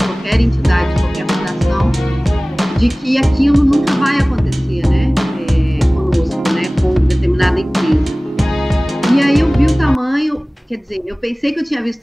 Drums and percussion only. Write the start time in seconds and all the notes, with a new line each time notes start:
0.00 snare, clap, closed hi-hat
0.32 kick, closed hi-hat
0.65 kick, closed hi-hat
0.96 kick, closed hi-hat
1.15 closed hi-hat
1.29 snare, clap, closed hi-hat
1.47 closed hi-hat
1.61 kick, closed hi-hat
1.80 kick
1.94 closed hi-hat
2.26 kick, closed hi-hat
2.59 snare, clap, closed hi-hat
2.76 kick
2.90 closed hi-hat
3.23 kick, closed hi-hat
3.54 kick, closed hi-hat
3.73 closed hi-hat
3.87 snare, clap, closed hi-hat
4.06 closed hi-hat
4.19 kick, closed hi-hat
4.38 kick
4.52 closed hi-hat
4.84 kick, closed hi-hat
5.17 snare, clap, closed hi-hat
5.48 kick, closed hi-hat
5.81 kick, closed hi-hat
6.13 kick, closed hi-hat
6.31 closed hi-hat
6.45 snare, clap, closed hi-hat
6.64 closed hi-hat
6.78 kick, closed hi-hat
6.96 kick
7.10 closed hi-hat
7.42 kick, closed hi-hat
7.75 snare, clap, closed hi-hat
7.92 kick
8.06 closed hi-hat
8.39 kick, closed hi-hat
8.70 kick, closed hi-hat
8.89 closed hi-hat
9.03 snare, clap, closed hi-hat
9.22 closed hi-hat
9.35 kick, closed hi-hat
9.54 kick
9.68 closed hi-hat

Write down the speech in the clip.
qualquer entidade, de qualquer fundação, de que aquilo nunca vai acontecer, né, é, conosco, né, com determinada empresa. E aí eu vi o tamanho, quer dizer, eu pensei que eu tinha visto o